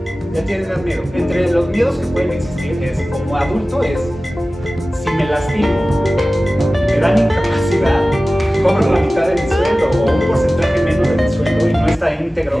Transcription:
Already playing: G1 G3 A#3 D4 F4 G4 A#4 D5
0.06 claves, shaker
0.21 high conga, shaker
0.34 high conga, shaker
0.48 claves, shaker
0.63 shaker
0.76 high conga, shaker
0.90 claves, shaker
1.04 low conga, shaker
1.15 F1 F3 C4 D#4 F4 A4
1.19 A4 D#5, shaker
1.32 A4, claves, shaker
1.46 C5, shaker
1.61 shaker
1.74 claves, shaker
1.88 F4, shaker
2.03 shaker
2.16 A4, claves, shaker
2.29 C5, shaker
2.43 high conga, shaker
2.56 high conga, claves, shaker
2.71 F4, shaker
2.84 low conga, shaker
2.97 A4, high conga, claves, shaker
3.12 C5, shaker
3.27 shaker
3.40 F4, claves, shaker
3.54 F4, shaker
3.69 shaker
3.81 A4, claves, shaker
3.95 C5, shaker
4.11 shaker
4.24 claves, shaker
4.37 F4, shaker
4.53 shaker
4.64 A4, high conga, claves, shaker
4.78 high conga, shaker
4.93 C5, shaker
5.07 A4 C6, claves, shaker
5.20 A4, high conga, shaker
5.36 shaker
5.48 A5, low conga, claves, shaker
5.59 G1 G3 A#3 D4 F4 A#4, kick
5.63 G4 A#4 D5, claves, shaker
5.76 F4, shaker
5.89 low conga, shaker
6.04 G4, open hi-hat, claves, shaker
6.17 A#4 C5, finger snap, kick, shaker
6.33 open hi-hat, shaker
6.46 claves, shaker
6.58 A#3 D4 F4 G4 D5, open hi-hat, high conga, low conga, shaker
6.73 D5, kick, shaker
6.87 A#1 G4, open hi-hat, claves, shaker
6.98 A#3 D4 F4 A#4
7.02 G4 D5, shaker
7.17 open hi-hat, shaker
7.29 G1 A#4, kick, claves, shaker
7.43 F4, finger snap, shaker
7.58 shaker
7.71 G4, open hi-hat, claves, shaker
7.81 G1 A#3 D4 F4 A#4, kick
7.85 G4 A#4 D5, shaker
7.99 shaker
8.12 G4, low conga, claves, shaker
8.26 F4, open hi-hat, shaker
8.40 finger snap, kick, shaker
8.54 G4, open hi-hat, claves, shaker
8.68 G4 A#4, shaker
8.79 A#3 D4 F4, open hi-hat, high conga, low conga, shaker
8.84 G4 C5
8.96 kick, claves, shaker
9.10 F4, open hi-hat, shaker
9.24 shaker
9.37 G4, open hi-hat, claves, shaker
9.51 A#4, kick, shaker
9.65 finger snap, shaker
9.79 claves, shaker
9.92 F4, open hi-hat, low conga, shaker
10.04 F1 F3 A3 C4 D#4 A4, kick, shaker
10.08 F4 C5
10.21 A4, claves, shaker
10.35 C5, low conga, shaker
10.49 open hi-hat, shaker
10.62 D5, finger snap, kick, claves, shaker
10.77 F4, open hi-hat, shaker
10.90 shaker
11.03 A3 C4 D#4 F4 A4 C5, open hi-hat, high conga, low conga, claves, shaker
11.18 A1 C5 D#5, kick, shaker
11.33 open hi-hat, shaker
11.42 A3 C4 D#4, claves, shaker
11.47 F4 C5 D#5
11.60 F4, open hi-hat, shaker
11.74 F5, kick, shaker
11.88 A4, finger snap, claves, shaker

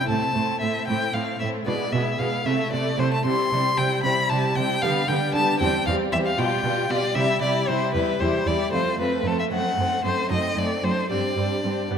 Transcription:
0.08 A2 A3 C4 E4 A5
0.34 A2 A3 C4 E4
0.60 A2 A3 C4 E4 E5
0.86 A2 A3 C4 E4 G5
1.13 A2 A3 C4 E4 F5
1.39 A2 A3 C4 E4 E5
1.66 B2 G#3 B3 E4 D5
1.92 B2 G#3 B3 E4 E5
2.18 B2 G#3 B3 E4 F5
2.46 C3 A3 E4 E5
2.72 C3 A3 E4 D5
2.98 C3 A3 E4 C5
3.13 A5
3.25 C3 G3 C4 E4 C6
3.51 C3 G3 C4 E4
3.76 C3 G3 C4 E4 G5
4.03 C3 G3 C4 E4 B5
4.29 C3 G3 C4 E4 A5
4.55 C3 G3 C4 E4 G5
4.81 D3 G3 B3 G4 F5
5.08 D3 G3 B3 G4 G5
5.33 D3 G3 B3 G4 A5
5.59 E2 G3 C4 G4 G5
5.85 E2 G3 C4 G4 F5
6.11 E2 G3 C4 G4 E5
6.26 F5
6.37 B2 G3 F4 G4 G5
6.63 B2 G3 F4 G4
6.89 B2 G3 F4 G4 D5
7.15 C3 G3 E4 G4 E5
7.41 C3 G3 E4 G4 D5
7.68 C3 G3 E4 G4 C5
7.94 E2 G3 E4 G4 B4
8.20 E2 G3 E4 G4 C5
8.46 E2 G3 E4 G4 D5
8.73 F2 A3 C4 F4 A4 C5
8.98 F2 A3 C4 F4 B4
9.25 F2 A3 C4 F4 A4
9.39 E5
9.51 F#2 A3 C4 D#4 F#5
9.77 F#2 A3 C4 D#4
10.04 F#2 A3 C4 D#4 C5
10.29 F#2 A3 C4 D#4 A4 D#5
10.56 F#2 A3 C4 D#4 D5
10.83 F#2 A3 C4 D#4 C5
11.10 G2 G3 C4 D4 G4 D5
11.37 G2 G3 C4 D4
11.64 G2 G3 C4 D4
11.90 G2 G3 B3 D4 G4

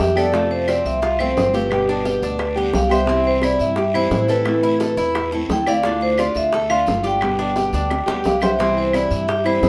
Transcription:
Already playing: D3 G4
0.00 F2 G3 B3 G4, high bongo, low bongo, short guiro
0.16 D3 G3 B3 G4 A4 D5, high bongo, short guiro, claves
0.32 C3 F3 A3 C4 F4, high bongo, long guiro
0.51 C5, high bongo
0.68 C4 D5, high bongo, short guiro, claves
0.85 C2 E5, high bongo, short guiro
1.02 F4, muted nylon-string guitar stroke, high bongo, long guiro
1.19 F3 A3 C4 F4 C5, claves
1.37 G1 F3 A3 C4 F4, high bongo, low bongo, short guiro
1.53 F3 A3 C4 F4 G4 B4, high bongo, short guiro
1.69 B2 D3 G3 B3 G4, high bongo, long guiro, claves
1.89 D4, high bongo
2.05 G4, high bongo, short guiro
2.22 D2 D4, high bongo, short guiro
2.38 muted nylon-string guitar stroke, high bongo, long guiro, claves
2.56 D3 G3 B3 G4
2.73 C2 D3 G3 B3 G4 F5, high bongo, low bongo, short guiro
2.89 D3 G3 B3 G4 C5 E5, high bongo, short guiro, claves
3.06 C3 E3 G3 C4 E4, high bongo, long guiro
3.24 C5, high bongo
3.42 E4 D5, high bongo, short guiro, claves
3.59 G2 E5, high bongo, short guiro
3.76 G4, muted nylon-string guitar stroke, high bongo, long guiro
3.94 E3 G3 C4 E4 C5, claves
4.11 A2 E3 G3 C4 E4, high bongo, low bongo, short guiro
4.28 E3 G3 C4 E4 A4 B4, high bongo, short guiro
4.45 E3 A3 C4 E4, high bongo, long guiro, claves
4.63 E4, high bongo
4.80 A4, high bongo, short guiro
4.97 E2 E4, high bongo, short guiro
5.15 muted nylon-string guitar stroke, high bongo, long guiro, claves
5.32 A3 C4 E4 A4
5.49 D2 E3 A3 C4 E4 G5, high bongo, low bongo, short guiro
5.66 A3 C4 E4 D5 F5, high bongo, short guiro, claves
5.83 D3 A3 D4 F4, high bongo, long guiro
6.01 C5, high bongo
6.18 F4 D5, high bongo, short guiro, claves
6.35 D2 E5, high bongo, short guiro
6.52 A4, muted nylon-string guitar stroke, high bongo, long guiro
6.70 A3 D4 F4 F5, claves
6.86 G1 D3 A3 D4 F4, high bongo, low bongo, short guiro
7.03 A3 D4 F4 G4 G5, high bongo, short guiro
7.20 B2 D3 G3 B3 G4, high bongo, long guiro, claves
7.39 D4, high bongo
7.56 G4, high bongo, short guiro
7.73 D2 D4, high bongo, short guiro
7.90 muted nylon-string guitar stroke, high bongo, long guiro, claves
8.06 D2 D3 G3 B3 G4, high bongo
8.24 C2 D3 G3 B3 G4 F5, low bongo, short guiro
8.41 D3 G3 B3 G4 C5 E5, low bongo, short guiro, claves
8.58 C3 E3 G3 C4 E4, high bongo, long guiro
8.77 C5, high bongo
8.93 E4 D5, high bongo, short guiro, claves
9.11 G2 E5, high bongo, short guiro
9.28 G4, muted nylon-string guitar stroke, high bongo, long guiro
9.44 E3 G3 C4 E4 C5, claves
9.62 G2 E3 G3 C4 E4, high bongo, low bongo, short guiro

